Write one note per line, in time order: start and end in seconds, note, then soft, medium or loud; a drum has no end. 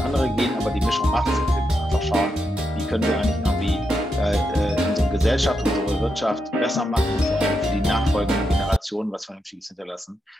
0.00 0.20 F1 medium
0.00 0.21 G#3 medium
0.00 0.21 C4 medium
0.00 0.21 F4 medium
0.00 0.21 G#4 medium
0.05 snare soft
0.15 0.31 D#4 medium
0.15 0.85 G#5 medium
0.15 kick medium
0.15 closed hi-hat medium
0.15 tambourine medium
0.27 0.44 G1 medium
0.37 0.65 G#3 medium
0.37 0.65 C4 medium
0.37 0.48 C4 medium
0.37 0.66 F4 medium
0.37 0.49 F4 medium
0.37 0.66 G#4 medium
0.37 0.49 G#4 medium
0.37 snare loud
0.37 closed hi-hat medium
0.37 tambourine medium
0.59 0.69 G#1 medium
0.59 0.74 F4 medium
0.59 closed hi-hat medium
0.59 tambourine medium
0.71 0.88 C2 medium
0.81 1.09 G#3 medium
0.81 1.09 C4 medium
0.81 0.97 F4 medium
0.81 1.10 F4 medium
0.81 1.10 G#4 medium
0.81 1.06 C6 medium
0.81 kick medium
0.81 closed hi-hat medium
0.81 tambourine medium
1.04 1.12 A#1 medium
1.04 1.19 D#4 medium
1.04 1.26 A#5 medium
1.04 kick medium
1.04 closed hi-hat medium
1.04 tambourine medium
1.14 1.23 C2 medium
1.25 1.43 C#2 medium
1.25 1.53 G#3 medium
1.25 1.53 C4 medium
1.25 1.36 C4 medium
1.25 1.53 F4 medium
1.25 1.36 F4 medium
1.25 1.53 G#4 medium
1.25 1.37 G#4 medium
1.25 1.50 C6 medium
1.25 snare medium
1.25 closed hi-hat medium
1.25 tambourine medium
1.38 snare soft
1.48 1.69 C2 medium
1.48 1.63 F4 medium
1.48 1.72 G#5 medium
1.48 kick medium
1.48 closed hi-hat medium
1.48 tambourine soft
1.69 1.95 D#2 medium
1.69 1.97 G3 medium
1.69 1.97 A#3 medium
1.69 1.97 D#4 medium
1.69 1.97 G4 medium
1.69 kick medium
1.69 closed hi-hat medium
1.69 tambourine medium
1.74 1.83 G5 medium
1.91 2.07 G4 medium
1.91 2.99 F5 medium
1.91 kick medium
1.91 closed hi-hat medium
1.91 tambourine medium
2.03 2.20 D#2 medium
2.13 2.41 G3 medium
2.13 2.41 A#3 medium
2.13 2.24 A#3 medium
2.13 2.55 D#4 medium
2.13 2.41 D#4 medium
2.13 2.24 D#4 medium
2.13 2.41 G4 medium
2.13 2.25 G4 medium
2.13 snare loud
2.13 closed hi-hat medium
2.13 tambourine medium
2.36 2.44 F2 medium
2.36 closed hi-hat medium
2.36 tambourine medium
2.47 2.55 G2 medium
2.57 2.83 D#2 medium
2.57 2.84 G3 medium
2.57 2.85 A#3 medium
2.57 2.85 D#4 medium
2.57 2.85 G4 medium
2.57 closed hi-hat medium
2.57 tambourine medium
2.80 2.95 D#4 medium
2.80 closed hi-hat medium
2.80 tambourine soft
2.90 3.03 F2 medium
3.01 3.19 D#2 medium
3.01 3.29 G3 medium
3.01 3.12 A#3 medium
3.01 3.29 A#3 medium
3.01 3.16 C4 medium
3.01 3.12 D#4 medium
3.01 3.29 D#4 medium
3.01 3.30 G4 medium
3.01 3.13 G4 medium
3.01 snare medium
3.01 closed hi-hat medium
3.01 tambourine medium
3.06 3.26 D#5 medium
3.23 3.40 E2 medium
3.23 3.39 A#3 medium
3.23 kick medium
3.23 closed hi-hat medium
3.23 tambourine medium
3.28 3.71 F5 medium
3.44 3.71 F2 loud
3.44 3.72 G#3 medium
3.44 3.72 C4 medium
3.44 3.60 F4 medium
3.44 3.73 F4 medium
3.44 3.73 G#4 medium
3.44 kick medium
3.44 closed hi-hat medium
3.44 tambourine medium
3.57 snare soft
3.68 3.83 D#4 medium
3.68 3.80 G5 medium
3.68 kick medium
3.68 closed hi-hat medium
3.68 tambourine soft
3.79 3.96 A#1 medium
3.79 3.87 D#5 medium
3.88 4.16 G#3 medium
3.88 4.17 C4 medium
3.88 4.00 C4 medium
3.88 4.17 F4 medium
3.88 4.00 F4 medium
3.88 4.17 G#4 medium
3.88 4.00 G#4 medium
3.88 snare medium
3.88 closed hi-hat medium
3.88 tambourine medium
3.93 4.33 F5 medium
4.12 4.24 C2 medium
4.12 4.26 F4 medium
4.12 closed hi-hat medium
4.12 tambourine medium
4.24 4.40 D#2 medium
4.33 4.61 G#3 medium
4.33 4.61 C4 medium
4.33 4.48 F4 medium
4.33 4.61 F4 medium
4.33 4.62 G4 medium
4.33 4.66 G#5 medium
4.33 kick medium
4.33 closed hi-hat medium
4.33 tambourine medium
4.55 4.64 C#2 medium
4.55 4.71 D#4 medium
4.55 kick medium
4.55 closed hi-hat medium
4.55 tambourine soft
4.67 4.75 D#2 medium
4.67 5.02 D#5 medium
4.77 4.86 F2 medium
4.77 5.04 G#3 medium
4.77 4.87 C4 medium
4.77 5.05 C4 medium
4.77 4.88 F4 medium
4.77 5.05 F4 medium
4.77 4.88 G#4 medium
4.77 5.05 G#4 medium
4.77 snare medium
4.77 closed hi-hat medium
4.77 tambourine medium
4.89 snare soft
4.98 5.08 B1 medium
4.98 5.14 F4 medium
4.98 kick medium
4.98 closed hi-hat medium
4.98 tambourine soft
5.03 5.57 F5 medium
5.11 5.19 C2 medium
5.20 5.46 C#2 medium
5.20 5.49 G#3 medium
5.20 5.49 C#4 medium
5.20 5.49 F4 medium
5.20 5.49 G#4 medium
5.20 kick medium
5.20 closed hi-hat medium
5.20 tambourine medium
5.43 5.58 G#4 medium
5.43 kick medium
5.43 closed hi-hat medium
5.43 tambourine medium
5.55 5.71 A#1 medium
5.55 5.90 F5 medium
5.65 5.92 G#3 medium
5.65 5.76 C#4 medium
5.65 5.93 C#4 medium
5.65 6.07 D#4 medium
5.65 5.76 F4 medium
5.65 5.93 F4 medium
5.65 5.76 G#4 medium
5.65 5.93 G#4 medium
5.65 snare loud
5.65 closed hi-hat medium
5.65 tambourine medium
5.87 5.96 C2 medium
5.87 6.73 G5 medium
5.87 closed hi-hat medium
5.87 tambourine medium
5.98 6.07 C#2 medium
6.09 6.36 G3 medium
6.09 6.37 A#3 medium
6.09 6.37 D#4 medium
6.09 6.37 G4 medium
6.31 6.46 D#4 medium
6.53 6.80 G3 medium
6.53 6.63 A#3 medium
6.53 6.81 A#3 medium
6.53 6.68 C4 medium
6.53 6.64 D#4 medium
6.53 6.81 D#4 medium
6.53 6.64 G4 medium
6.53 6.81 G4 medium
6.75 6.90 A#3 medium
6.96 7.13 G1 loud
6.96 7.24 G3 medium
6.96 7.24 A#3 medium
6.96 7.24 C#4 medium
6.96 7.12 G4 medium
6.96 7.25 G4 medium
6.96 7.25 A#4 loud
6.96 kick loud
6.96 crash medium
6.96 tambourine loud
7.19 7.34 D#4 medium
7.19 7.65 D#5 medium
7.19 kick medium
7.19 closed hi-hat medium
7.19 tambourine medium
7.30 7.55 G1 medium
7.41 7.68 G3 medium
7.41 7.68 A#3 medium
7.41 7.51 A#3 loud
7.41 7.51 C#4 medium
7.41 7.68 C#4 medium
7.41 7.68 G4 medium
7.41 7.52 G4 loud
7.41 7.69 C#5 medium
7.41 snare loud
7.41 closed hi-hat medium
7.41 tambourine medium
7.62 7.85 A#1 medium
7.62 7.78 F4 medium
7.62 7.74 F5 medium
7.62 closed hi-hat medium
7.62 tambourine medium
7.84 8.10 C#2 medium
7.84 8.11 G3 medium
7.84 8.12 A#3 medium
7.84 8.12 C#4 medium
7.84 7.99 F4 medium
7.84 8.12 G4 medium
7.84 8.12 A#4 medium
7.84 7.96 G5 loud
7.84 kick medium
7.84 closed hi-hat medium
7.84 tambourine medium
8.06 8.21 D#4 medium
8.06 8.52 F5 loud
8.06 kick loud
8.06 closed hi-hat medium
8.06 tambourine medium
8.18 8.26 A#1 medium
8.27 8.45 A#1 medium
8.27 8.55 G3 medium
8.27 8.55 A#3 medium
8.27 8.39 A#3 medium
8.27 8.56 C#4 medium
8.27 8.39 C#4 medium
8.27 8.56 G4 medium
8.27 8.39 G4 medium
8.27 8.56 A#4 medium
8.27 snare loud
8.27 closed hi-hat medium
8.27 tambourine medium
8.50 8.67 F#1 medium
8.50 8.64 F4 medium
8.50 8.76 G5 medium
8.50 kick medium
8.50 open hi-hat medium
8.50 tambourine medium
8.72 8.76 G1 loud
8.72 8.76 G3 medium
8.72 8.76 A#3 medium
8.72 8.76 C#4 medium
8.72 8.76 G4 medium
8.72 8.76 A#4 medium
8.72 kick loud
8.72 closed hi-hat medium
8.72 tambourine loud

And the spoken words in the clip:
andere gehen, aber die Mischung macht's und wir müssen einfach schauen, wie können wir eigentlich irgendwie äh, äh, unsere Gesellschaft, unsere Wirtschaft besser machen und vor allem für die nachfolgenden Generationen was Vernünftiges hinterlassen,